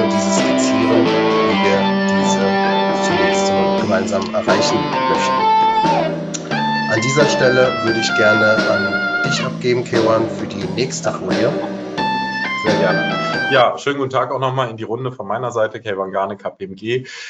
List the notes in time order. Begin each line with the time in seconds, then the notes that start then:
Already playing: G2 G3 E4 G4
0.13 closed hi-hat
0.36 C2 C3 C4, snare, closed hi-hat
0.82 closed hi-hat
1.05 A1 A2 A3, snare
1.29 snare
1.50 G2 G3 G4 C6
1.63 snare
1.72 A5, high tom
2.19 A5, high tom
2.30 mid tom
2.41 kick
2.65 A5, mid tom
2.88 mid tom
3.09 G2 G3 G4, mid tom
3.33 floor tom
3.56 floor tom
3.67 floor tom
3.78 A2, kick, crash
4.47 B2 A4 D5, snare, open hi-hat
4.69 A4 D5
4.92 G4 C5, kick
5.15 G2 G4 C5, kick, open hi-hat
5.39 A4
5.61 kick
5.83 E2, snare, open hi-hat
6.51 D2 A5, kick, open hi-hat
6.98 C6
7.19 C#2 A5, snare, open hi-hat
7.43 G5
7.65 E5, kick
7.87 C2 G5, kick, open hi-hat
8.10 F5
8.34 kick
8.56 B1, snare, open hi-hat
9.24 A1, kick, open hi-hat
9.92 G1, snare, open hi-hat
10.39 kick
10.61 E1, kick, open hi-hat
11.07 kick
11.29 B1, snare, open hi-hat
11.98 C2 A5, kick, open hi-hat
12.45 C6
12.66 A1 A5, snare, open hi-hat
12.90 G5
13.11 E5, kick
13.34 B1 G5, kick, open hi-hat
13.57 E5